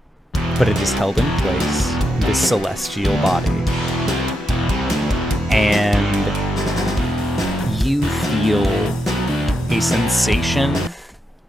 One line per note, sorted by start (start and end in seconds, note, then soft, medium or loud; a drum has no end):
0.33 0.74 E1 medium
0.33 0.75 E2 medium
0.33 0.76 B2 loud
0.33 5.90 E3 medium
0.33 0.76 E3 medium
0.33 5.90 B3 medium
0.33 2.81 F#4 loud
0.33 kick loud
0.33 ride loud
0.56 ride medium
0.76 0.96 C2 medium
0.76 0.97 C3 medium
0.76 0.97 G3 medium
0.76 0.97 C4 loud
0.76 snare loud
0.76 ride loud
0.97 muted overdriven electric guitar stroke medium
0.97 muted picked electric bass stroke soft
0.97 ride medium
1.18 1.37 E1 loud
1.18 1.38 E2 medium
1.18 1.37 B2 loud
1.18 1.38 E3 loud
1.18 kick loud
1.18 ride loud
1.37 1.58 C2 loud
1.37 1.58 C3 medium
1.37 1.59 G3 medium
1.37 1.59 C4 loud
1.37 kick loud
1.37 ride medium
1.59 1.80 D2 medium
1.59 1.79 D3 medium
1.59 1.80 A3 loud
1.59 1.80 D4 loud
1.59 snare loud
1.59 ride loud
1.79 2.00 E1 medium
1.79 2.00 E2 medium
1.79 2.00 B2 medium
1.79 2.00 E3 loud
1.79 kick loud
1.79 ride medium
2.01 2.21 E1 medium
2.01 2.18 E2 medium
2.01 2.18 B2 medium
2.01 kick medium
2.01 ride medium
2.21 2.41 C2 medium
2.21 2.42 C3 medium
2.21 2.42 G3 medium
2.21 2.43 C4 medium
2.21 kick loud
2.21 ride medium
2.43 snare loud
2.43 ride medium
2.64 ride medium
2.84 5.92 E4 medium
2.84 ride medium
3.04 3.24 D2 loud
3.04 3.25 D3 medium
3.04 3.25 A3 loud
3.04 3.25 D4 loud
3.04 kick loud
3.04 ride medium
3.26 3.45 E1 medium
3.26 3.42 E2 medium
3.26 3.43 B2 medium
3.26 snare loud
3.26 ride medium
3.46 3.66 E1 medium
3.46 3.63 E2 medium
3.46 3.63 B2 medium
3.46 kick loud
3.46 ride medium
3.67 4.06 E1 loud
3.67 4.08 E2 loud
3.67 4.07 B2 loud
3.67 4.07 E3 loud
3.67 kick loud
3.67 crash loud
3.88 ride medium
4.07 4.27 C2 medium
4.07 4.28 C3 medium
4.07 4.28 G3 loud
4.07 4.28 C4 loud
4.07 snare loud
4.07 ride medium
4.28 muted overdriven electric guitar stroke medium
4.28 muted picked electric bass stroke soft
4.28 ride medium
4.48 4.69 E1 loud
4.48 4.70 E2 medium
4.48 4.69 B2 loud
4.48 4.69 E3 loud
4.48 kick loud
4.48 ride medium
4.69 4.90 C2 medium
4.69 4.89 C3 medium
4.69 4.90 G3 medium
4.69 4.90 C4 medium
4.69 kick loud
4.69 ride medium
4.89 5.10 D2 medium
4.89 5.10 D3 loud
4.89 5.11 A3 loud
4.89 5.11 D4 loud
4.89 snare loud
4.89 ride loud
5.11 5.31 E1 medium
5.11 5.31 E2 medium
5.11 5.32 B2 medium
5.11 5.32 E3 loud
5.11 kick loud
5.11 ride medium
5.30 5.51 E1 medium
5.30 5.49 E2 medium
5.30 5.50 B2 medium
5.30 kick medium
5.30 ride loud
5.51 5.72 C2 medium
5.51 5.73 C3 medium
5.51 5.74 G3 medium
5.51 5.74 C4 medium
5.51 kick loud
5.51 ride medium
5.72 snare loud
5.72 ride medium
5.93 6.95 G1 loud
5.93 6.98 G2 medium
5.93 6.99 D3 loud
5.93 6.97 G3 medium
5.93 6.99 G3 loud
5.93 6.98 D4 medium
5.93 6.97 A4 medium
5.93 kick loud
5.93 ride medium
6.13 ride medium
6.35 ride medium
6.56 snare medium
6.66 snare medium
6.76 snare loud
6.87 snare medium
6.97 7.37 E1 medium
6.97 7.39 E2 medium
6.97 7.40 B2 loud
6.97 7.40 E3 medium
6.97 kick loud
6.97 open hi-hat medium
7.18 open hi-hat medium
7.38 7.60 F#1 loud
7.38 7.60 F#2 medium
7.38 7.61 C#3 medium
7.38 7.61 F#3 medium
7.38 snare loud
7.38 open hi-hat medium
7.59 7.81 E1 medium
7.59 7.78 E2 medium
7.59 7.78 B2 medium
7.59 open hi-hat medium
7.80 kick loud
7.80 open hi-hat medium
8.02 8.23 E1 loud
8.02 8.23 E2 medium
8.02 8.23 B2 medium
8.02 8.24 E3 loud
8.02 open hi-hat medium
8.22 8.63 D2 medium
8.22 8.64 D3 medium
8.22 8.65 A3 medium
8.22 8.65 D4 medium
8.22 snare loud
8.22 open hi-hat medium
8.43 open hi-hat medium
8.64 8.85 A1 loud
8.64 8.86 A2 loud
8.64 8.86 E3 medium
8.64 8.87 A3 loud
8.64 kick loud
8.64 open hi-hat medium
8.86 9.06 E1 medium
8.86 9.03 E2 medium
8.86 9.03 B2 medium
8.86 open hi-hat medium
9.06 9.27 B1 medium
9.06 9.27 B2 medium
9.06 9.28 F#3 medium
9.06 9.28 B3 medium
9.06 snare loud
9.06 open hi-hat medium
9.27 9.48 D2 loud
9.27 9.48 D3 medium
9.27 9.48 A3 loud
9.27 9.49 D4 loud
9.27 open hi-hat medium
9.48 9.68 E1 medium
9.48 9.66 E2 medium
9.48 9.66 B2 medium
9.48 kick loud
9.48 open hi-hat medium
9.70 9.90 E1 loud
9.70 9.90 E2 medium
9.70 9.88 B2 medium
9.70 9.90 E3 loud
9.70 open hi-hat medium
9.89 10.30 B1 medium
9.89 10.31 B2 medium
9.89 10.32 F#3 medium
9.89 10.32 B3 medium
9.89 snare loud
9.89 open hi-hat medium
10.12 open hi-hat medium
10.32 10.72 E1 medium
10.32 10.73 E2 medium
10.32 10.74 B2 medium
10.32 10.74 E3 loud
10.32 kick loud
10.32 open hi-hat medium
10.54 open hi-hat soft
10.75 10.87 F#1 medium
10.75 10.87 F#2 medium
10.75 10.87 C#3 medium
10.75 10.87 F#3 medium
10.75 snare loud
10.75 open hi-hat medium